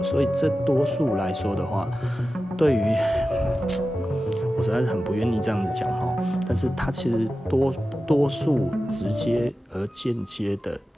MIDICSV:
0, 0, Header, 1, 4, 480
1, 0, Start_track
1, 0, Key_signature, 3, "minor"
1, 0, Tempo, 638298
1, 86, Time_signature, 4, 2, 24, 8
1, 7138, End_track
2, 0, Start_track
2, 0, Title_t, "Soft synth lead"
2, 0, Program_c, 0, 80
2, 0, Note_on_c, 0, 73, 102
2, 568, Note_on_c, 0, 74, 88
2, 579, Note_off_c, 0, 73, 0
2, 807, Note_on_c, 0, 78, 92
2, 819, Note_off_c, 0, 74, 0
2, 1287, Note_off_c, 0, 78, 0
2, 2005, Note_on_c, 0, 76, 107
2, 2485, Note_on_c, 0, 73, 95
2, 2496, Note_off_c, 0, 76, 0
2, 2723, Note_on_c, 0, 71, 87
2, 2734, Note_off_c, 0, 73, 0
2, 2961, Note_on_c, 0, 69, 97
2, 2972, Note_off_c, 0, 71, 0
2, 3922, Note_on_c, 0, 78, 127
2, 3933, Note_off_c, 0, 69, 0
2, 5364, Note_off_c, 0, 78, 0
2, 5846, Note_on_c, 0, 76, 127
2, 6806, Note_on_c, 0, 74, 106
2, 6817, Note_off_c, 0, 76, 0
2, 7138, Note_off_c, 0, 74, 0
2, 7138, End_track
3, 0, Start_track
3, 0, Title_t, "Synth arpeggio sound"
3, 0, Program_c, 1, 84
3, 0, Note_on_c, 1, 54, 76
3, 76, Note_off_c, 1, 54, 0
3, 84, Note_on_c, 1, 42, 80
3, 195, Note_off_c, 1, 42, 0
3, 205, Note_on_c, 1, 49, 74
3, 250, Note_off_c, 1, 49, 0
3, 325, Note_on_c, 1, 45, 73
3, 370, Note_off_c, 1, 45, 0
3, 446, Note_on_c, 1, 47, 76
3, 490, Note_off_c, 1, 47, 0
3, 566, Note_on_c, 1, 47, 101
3, 639, Note_off_c, 1, 47, 0
3, 684, Note_on_c, 1, 47, 96
3, 729, Note_off_c, 1, 47, 0
3, 805, Note_on_c, 1, 54, 99
3, 916, Note_off_c, 1, 54, 0
3, 926, Note_on_c, 1, 54, 72
3, 1036, Note_off_c, 1, 54, 0
3, 1046, Note_on_c, 1, 42, 79
3, 1156, Note_off_c, 1, 42, 0
3, 1167, Note_on_c, 1, 49, 75
3, 1210, Note_off_c, 1, 49, 0
3, 1286, Note_on_c, 1, 45, 73
3, 1330, Note_off_c, 1, 45, 0
3, 1406, Note_on_c, 1, 47, 73
3, 1450, Note_off_c, 1, 47, 0
3, 1525, Note_on_c, 1, 47, 90
3, 1599, Note_off_c, 1, 47, 0
3, 1645, Note_on_c, 1, 47, 93
3, 1690, Note_off_c, 1, 47, 0
3, 1766, Note_on_c, 1, 54, 98
3, 1876, Note_off_c, 1, 54, 0
3, 1886, Note_on_c, 1, 54, 78
3, 1996, Note_off_c, 1, 54, 0
3, 2006, Note_on_c, 1, 42, 82
3, 2116, Note_off_c, 1, 42, 0
3, 2125, Note_on_c, 1, 49, 71
3, 2170, Note_off_c, 1, 49, 0
3, 2245, Note_on_c, 1, 45, 71
3, 2290, Note_off_c, 1, 45, 0
3, 2366, Note_on_c, 1, 47, 73
3, 2410, Note_off_c, 1, 47, 0
3, 2486, Note_on_c, 1, 47, 95
3, 2559, Note_off_c, 1, 47, 0
3, 2604, Note_on_c, 1, 47, 97
3, 2649, Note_off_c, 1, 47, 0
3, 2724, Note_on_c, 1, 54, 101
3, 2835, Note_off_c, 1, 54, 0
3, 2845, Note_on_c, 1, 54, 74
3, 2956, Note_off_c, 1, 54, 0
3, 2964, Note_on_c, 1, 42, 84
3, 3076, Note_off_c, 1, 42, 0
3, 3084, Note_on_c, 1, 49, 78
3, 3129, Note_off_c, 1, 49, 0
3, 3204, Note_on_c, 1, 45, 68
3, 3249, Note_off_c, 1, 45, 0
3, 3326, Note_on_c, 1, 47, 72
3, 3370, Note_off_c, 1, 47, 0
3, 3445, Note_on_c, 1, 47, 92
3, 3519, Note_off_c, 1, 47, 0
3, 3565, Note_on_c, 1, 47, 92
3, 3610, Note_off_c, 1, 47, 0
3, 3685, Note_on_c, 1, 54, 101
3, 3796, Note_off_c, 1, 54, 0
3, 3804, Note_on_c, 1, 54, 73
3, 3915, Note_off_c, 1, 54, 0
3, 3925, Note_on_c, 1, 42, 82
3, 4036, Note_off_c, 1, 42, 0
3, 4045, Note_on_c, 1, 49, 72
3, 4090, Note_off_c, 1, 49, 0
3, 4164, Note_on_c, 1, 45, 76
3, 4209, Note_off_c, 1, 45, 0
3, 4284, Note_on_c, 1, 47, 77
3, 4329, Note_off_c, 1, 47, 0
3, 4404, Note_on_c, 1, 47, 100
3, 4479, Note_off_c, 1, 47, 0
3, 4522, Note_on_c, 1, 47, 96
3, 4568, Note_off_c, 1, 47, 0
3, 4644, Note_on_c, 1, 54, 103
3, 4755, Note_off_c, 1, 54, 0
3, 4764, Note_on_c, 1, 54, 78
3, 4875, Note_off_c, 1, 54, 0
3, 4885, Note_on_c, 1, 42, 86
3, 4996, Note_off_c, 1, 42, 0
3, 5006, Note_on_c, 1, 49, 73
3, 5050, Note_off_c, 1, 49, 0
3, 5126, Note_on_c, 1, 49, 73
3, 5200, Note_off_c, 1, 49, 0
3, 5246, Note_on_c, 1, 54, 76
3, 5320, Note_off_c, 1, 54, 0
3, 5365, Note_on_c, 1, 54, 74
3, 5439, Note_off_c, 1, 54, 0
3, 5486, Note_on_c, 1, 49, 71
3, 5596, Note_off_c, 1, 49, 0
3, 5606, Note_on_c, 1, 42, 103
3, 5680, Note_off_c, 1, 42, 0
3, 5726, Note_on_c, 1, 54, 78
3, 5800, Note_off_c, 1, 54, 0
3, 5846, Note_on_c, 1, 45, 79
3, 5956, Note_off_c, 1, 45, 0
3, 5966, Note_on_c, 1, 52, 75
3, 6010, Note_off_c, 1, 52, 0
3, 6085, Note_on_c, 1, 49, 74
3, 6130, Note_off_c, 1, 49, 0
3, 6206, Note_on_c, 1, 49, 77
3, 6250, Note_off_c, 1, 49, 0
3, 6325, Note_on_c, 1, 49, 105
3, 6399, Note_off_c, 1, 49, 0
3, 6444, Note_on_c, 1, 49, 105
3, 6489, Note_off_c, 1, 49, 0
3, 6564, Note_on_c, 1, 57, 103
3, 6675, Note_off_c, 1, 57, 0
3, 6684, Note_on_c, 1, 57, 72
3, 6795, Note_off_c, 1, 57, 0
3, 6805, Note_on_c, 1, 45, 81
3, 6916, Note_off_c, 1, 45, 0
3, 6925, Note_on_c, 1, 52, 76
3, 6970, Note_off_c, 1, 52, 0
3, 7045, Note_on_c, 1, 49, 72
3, 7089, Note_off_c, 1, 49, 0
3, 7138, End_track
4, 0, Start_track
4, 0, Title_t, "Synth drone"
4, 0, Program_c, 2, 95
4, 5846, Note_on_c, 2, 33, 85
4, 7138, Note_off_c, 2, 33, 0
4, 7138, End_track
0, 0, End_of_file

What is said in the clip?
所以这多数来说的话，对于我实在是很不愿意这样子讲哈。但是它其实多多数直接而间接的